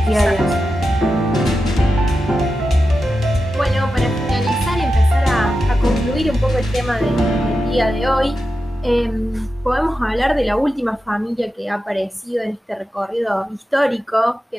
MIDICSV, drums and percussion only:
0, 0, Header, 1, 2, 480
1, 0, Start_track
1, 0, Key_signature, -1, "major"
1, 0, Tempo, 315457
1, 771, Time_signature, 4, 2, 24, 8
1, 7013, Tempo, 339175
1, 8933, Tempo, 390879
1, 9893, Tempo, 432900
1, 10373, Tempo, 451467
1, 15007, End_track
2, 0, Start_track
2, 0, Title_t, "Drums"
2, 286, Note_on_c, 9, 44, 62
2, 286, Note_on_c, 9, 51, 64
2, 297, Note_on_c, 9, 36, 19
2, 438, Note_off_c, 9, 44, 0
2, 438, Note_off_c, 9, 51, 0
2, 449, Note_off_c, 9, 36, 0
2, 781, Note_on_c, 9, 36, 18
2, 785, Note_on_c, 9, 51, 55
2, 934, Note_off_c, 9, 36, 0
2, 937, Note_off_c, 9, 51, 0
2, 1252, Note_on_c, 9, 44, 56
2, 1252, Note_on_c, 9, 51, 58
2, 1257, Note_on_c, 9, 36, 19
2, 1404, Note_off_c, 9, 44, 0
2, 1404, Note_off_c, 9, 51, 0
2, 1410, Note_off_c, 9, 36, 0
2, 2028, Note_on_c, 9, 38, 49
2, 2180, Note_off_c, 9, 38, 0
2, 2205, Note_on_c, 9, 44, 63
2, 2211, Note_on_c, 9, 38, 77
2, 2357, Note_off_c, 9, 44, 0
2, 2363, Note_off_c, 9, 38, 0
2, 2510, Note_on_c, 9, 38, 67
2, 2662, Note_off_c, 9, 38, 0
2, 2683, Note_on_c, 9, 49, 62
2, 2688, Note_on_c, 9, 36, 61
2, 2835, Note_off_c, 9, 49, 0
2, 2841, Note_off_c, 9, 36, 0
2, 3157, Note_on_c, 9, 44, 46
2, 3157, Note_on_c, 9, 51, 55
2, 3168, Note_on_c, 9, 36, 18
2, 3309, Note_off_c, 9, 44, 0
2, 3309, Note_off_c, 9, 51, 0
2, 3320, Note_off_c, 9, 36, 0
2, 3640, Note_on_c, 9, 51, 48
2, 3644, Note_on_c, 9, 36, 22
2, 3792, Note_off_c, 9, 51, 0
2, 3797, Note_off_c, 9, 36, 0
2, 4116, Note_on_c, 9, 44, 51
2, 4116, Note_on_c, 9, 51, 57
2, 4125, Note_on_c, 9, 36, 23
2, 4268, Note_off_c, 9, 44, 0
2, 4268, Note_off_c, 9, 51, 0
2, 4277, Note_off_c, 9, 36, 0
2, 4410, Note_on_c, 9, 51, 42
2, 4419, Note_on_c, 9, 36, 46
2, 4563, Note_off_c, 9, 51, 0
2, 4572, Note_off_c, 9, 36, 0
2, 4593, Note_on_c, 9, 51, 48
2, 4605, Note_on_c, 9, 36, 17
2, 4745, Note_off_c, 9, 51, 0
2, 4757, Note_off_c, 9, 36, 0
2, 4899, Note_on_c, 9, 51, 59
2, 5051, Note_off_c, 9, 51, 0
2, 5080, Note_on_c, 9, 44, 43
2, 5086, Note_on_c, 9, 36, 22
2, 5233, Note_off_c, 9, 44, 0
2, 5238, Note_off_c, 9, 36, 0
2, 5379, Note_on_c, 9, 51, 42
2, 5531, Note_off_c, 9, 51, 0
2, 5554, Note_on_c, 9, 51, 55
2, 5566, Note_on_c, 9, 36, 23
2, 5707, Note_off_c, 9, 51, 0
2, 5718, Note_off_c, 9, 36, 0
2, 6044, Note_on_c, 9, 44, 52
2, 6044, Note_on_c, 9, 51, 64
2, 6047, Note_on_c, 9, 36, 22
2, 6196, Note_off_c, 9, 44, 0
2, 6196, Note_off_c, 9, 51, 0
2, 6199, Note_off_c, 9, 36, 0
2, 6346, Note_on_c, 9, 51, 41
2, 6498, Note_off_c, 9, 51, 0
2, 6527, Note_on_c, 9, 51, 50
2, 6530, Note_on_c, 9, 36, 22
2, 6679, Note_off_c, 9, 51, 0
2, 6682, Note_off_c, 9, 36, 0
2, 6696, Note_on_c, 9, 38, 25
2, 6820, Note_on_c, 9, 51, 40
2, 6849, Note_off_c, 9, 38, 0
2, 6850, Note_on_c, 9, 38, 40
2, 6972, Note_off_c, 9, 51, 0
2, 7002, Note_off_c, 9, 38, 0
2, 7012, Note_on_c, 9, 36, 23
2, 7012, Note_on_c, 9, 44, 55
2, 7012, Note_on_c, 9, 51, 55
2, 7153, Note_off_c, 9, 36, 0
2, 7153, Note_off_c, 9, 44, 0
2, 7153, Note_off_c, 9, 51, 0
2, 7465, Note_on_c, 9, 51, 49
2, 7467, Note_on_c, 9, 36, 23
2, 7606, Note_off_c, 9, 51, 0
2, 7609, Note_off_c, 9, 36, 0
2, 7936, Note_on_c, 9, 44, 60
2, 7936, Note_on_c, 9, 51, 63
2, 7937, Note_on_c, 9, 36, 21
2, 8077, Note_off_c, 9, 44, 0
2, 8077, Note_off_c, 9, 51, 0
2, 8078, Note_off_c, 9, 36, 0
2, 8424, Note_on_c, 9, 36, 20
2, 8424, Note_on_c, 9, 51, 51
2, 8565, Note_off_c, 9, 51, 0
2, 8566, Note_off_c, 9, 36, 0
2, 8746, Note_on_c, 9, 38, 46
2, 8887, Note_off_c, 9, 38, 0
2, 8926, Note_on_c, 9, 44, 43
2, 8926, Note_on_c, 9, 51, 50
2, 8931, Note_on_c, 9, 36, 19
2, 9050, Note_off_c, 9, 44, 0
2, 9050, Note_off_c, 9, 51, 0
2, 9054, Note_off_c, 9, 36, 0
2, 9214, Note_on_c, 9, 51, 36
2, 9336, Note_off_c, 9, 51, 0
2, 9394, Note_on_c, 9, 51, 50
2, 9396, Note_on_c, 9, 36, 17
2, 9517, Note_off_c, 9, 51, 0
2, 9519, Note_off_c, 9, 36, 0
2, 9560, Note_on_c, 9, 38, 23
2, 9683, Note_off_c, 9, 38, 0
2, 9690, Note_on_c, 9, 51, 38
2, 9727, Note_on_c, 9, 38, 35
2, 9813, Note_off_c, 9, 51, 0
2, 9850, Note_off_c, 9, 38, 0
2, 9887, Note_on_c, 9, 44, 62
2, 9887, Note_on_c, 9, 51, 61
2, 9891, Note_on_c, 9, 36, 18
2, 9998, Note_off_c, 9, 44, 0
2, 9998, Note_off_c, 9, 51, 0
2, 10002, Note_off_c, 9, 36, 0
2, 10373, Note_on_c, 9, 36, 46
2, 10373, Note_on_c, 9, 49, 52
2, 10479, Note_off_c, 9, 36, 0
2, 10480, Note_off_c, 9, 49, 0
2, 11625, Note_on_c, 9, 37, 45
2, 11731, Note_off_c, 9, 37, 0
2, 15007, End_track
0, 0, End_of_file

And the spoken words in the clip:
quiere. Exacto. Bueno, para finalizar y empezar a, concluir un poco el tema de- del día de hoy, em, podemos hablar de la última familia que ha aparecido en este recorrido histórico que